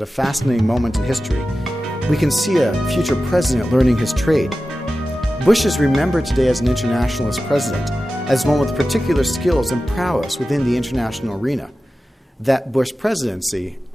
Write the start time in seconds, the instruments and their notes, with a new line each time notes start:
0.24 snare
0.41 high tom
0.59 mid tom
0.77 floor tom
0.94 picked electric bass G#1, tine electric piano G#2 B3 F#4 G#4 D#5, analog synth pad D#3 F#3 G#3 B3 F#4, analog synth lead B4, muted clean electric guitar stroke, kick, closed hi-hat
1.12 clean electric guitar B3 D#4 F#4, closed hi-hat
1.30 clean electric guitar B3 D#4 F#4, analog synth lead A#4, kick, closed hi-hat
1.48 picked electric bass B1, muted clean electric guitar stroke, closed hi-hat
1.66 analog synth lead A#4, muted clean electric guitar stroke, cross-stick, closed hi-hat
1.84 clean electric guitar B3 D#4 F#4, closed hi-hat
2.01 picked electric bass G#1, clean electric guitar B3 D#4 F#4, analog synth lead B4, closed hi-hat
2.19 muted clean electric guitar stroke, closed hi-hat
2.37 analog synth lead B4, muted clean electric guitar stroke, closed hi-hat
2.55 clean electric guitar B3 D#4 F#4, closed hi-hat
2.73 picked electric bass G#1, tine electric piano B3 F#4 G#4 D#5, analog synth lead D#5, muted clean electric guitar stroke, closed hi-hat
2.91 muted clean electric guitar stroke, closed hi-hat
3.09 picked electric bass F#1, muted clean electric guitar stroke, cross-stick, closed hi-hat
3.27 muted clean electric guitar stroke, closed hi-hat
3.45 picked electric bass E2, clean electric guitar B3 D#4 F#4, kick, closed hi-hat
3.62 clean electric guitar B3 D#4 F#4, closed hi-hat
3.80 picked electric bass D#2, tine electric piano D#3 A#3 D#4 G4 D#5, analog synth pad G3 A#3 D#4, analog synth lead D#5, muted clean electric guitar stroke, kick, closed hi-hat
3.98 clean electric guitar A#3 D#4 G4, closed hi-hat
4.16 clean electric guitar A#3 D#4 G4, analog synth lead C#5, kick, closed hi-hat
4.34 picked electric bass G2, muted clean electric guitar stroke, closed hi-hat
4.52 analog synth lead C#5, muted clean electric guitar stroke, cross-stick, closed hi-hat
4.70 clean electric guitar A#3 D#4 G4, closed hi-hat
4.88 picked electric bass D#2, clean electric guitar A#3 D#4 G4, analog synth lead D#5, closed hi-hat
5.05 muted clean electric guitar stroke, closed hi-hat
5.23 analog synth lead D#5, muted clean electric guitar stroke, kick, closed hi-hat
5.41 clean electric guitar A#3 D#4 G4, closed hi-hat
5.59 picked electric bass D#2, tine electric piano A#3 D#4 G4 D#5, analog synth lead G5, muted clean electric guitar stroke, closed hi-hat
5.77 muted clean electric guitar stroke, closed hi-hat
5.95 picked electric bass C#2, muted clean electric guitar stroke, cross-stick, closed hi-hat
6.13 muted clean electric guitar stroke, closed hi-hat
6.30 picked electric bass A1, clean electric guitar A#3 D#4 G4, kick, closed hi-hat
6.49 clean electric guitar A#3 D#4 G4, closed hi-hat
6.66 picked electric bass G#1, tine electric piano G#2 B3 F#4 G#4 D#5, analog synth pad D#3 F#3 G#3 B3 F#4, analog synth lead D#5, muted clean electric guitar stroke, kick, closed hi-hat
6.84 clean electric guitar B3 D#4 F#4, closed hi-hat
7.02 clean electric guitar B3 D#4 F#4, analog synth lead D#5, kick, closed hi-hat
7.20 picked electric bass B1, muted clean electric guitar stroke, closed hi-hat
7.38 analog synth lead F5, muted clean electric guitar stroke, cross-stick, closed hi-hat
7.55 clean electric guitar B3 D#4 F#4, closed hi-hat
7.73 picked electric bass G#1, clean electric guitar B3 D#4 F#4, closed hi-hat
7.91 analog synth lead F5, muted clean electric guitar stroke, closed hi-hat
8.09 analog synth lead F#5, muted clean electric guitar stroke, closed hi-hat
8.27 clean electric guitar B3 D#4 F#4, closed hi-hat
8.44 picked electric bass G#1, tine electric piano B3 F#4 G#4 D#5, analog synth lead D#5, muted clean electric guitar stroke, closed hi-hat
8.63 muted clean electric guitar stroke, closed hi-hat
8.80 picked electric bass F#1, analog synth lead B4, muted clean electric guitar stroke, cross-stick, closed hi-hat
8.98 muted clean electric guitar stroke, closed hi-hat
9.16 picked electric bass E2, clean electric guitar B3 D#4 F#4, kick, closed hi-hat
9.34 clean electric guitar B3 D#4 F#4, closed hi-hat
9.51 picked electric bass D#2, tine electric piano D#3 A#3 D#4 G4 D#5, analog synth pad G3 A#3 D#4, analog synth lead A#4, muted clean electric guitar stroke, kick, closed hi-hat
9.70 clean electric guitar A#3 D#4 G4, closed hi-hat
9.87 clean electric guitar A#3 D#4 G4, analog synth lead G#4, kick, closed hi-hat
10.05 picked electric bass D#2, muted clean electric guitar stroke, closed hi-hat
10.17 analog synth lead G#4
10.22 analog synth lead G4, muted clean electric guitar stroke, cross-stick, closed hi-hat
10.41 clean electric guitar A#3 D#4 G4, closed hi-hat
10.59 picked electric bass A#1, clean electric guitar A#3 D#4 G4, analog synth lead A#4, closed hi-hat
10.77 closed hi-hat
10.94 picked electric bass F#1, analog synth pad D#3 F#3 C#4 F#4, tine electric piano A#3 D#4 F#4 C#5, analog synth lead A#4, muted clean electric guitar stroke, kick, closed hi-hat
11.12 picked electric bass F#1, clean electric guitar A#3 D#4 F#4, closed hi-hat
11.30 picked electric bass G#1, tine electric piano A#3 D#4 F#4 C#5, closed hi-hat
11.48 muted clean electric guitar stroke, closed hi-hat
11.66 muted clean electric guitar stroke, snare
11.83 picked electric bass F#1, clean electric guitar A#3 D#4 F#4, snare
12.02 picked electric bass G1, clean electric guitar A#3 D#4 F#4, snare
12.19 muted clean electric guitar stroke, snare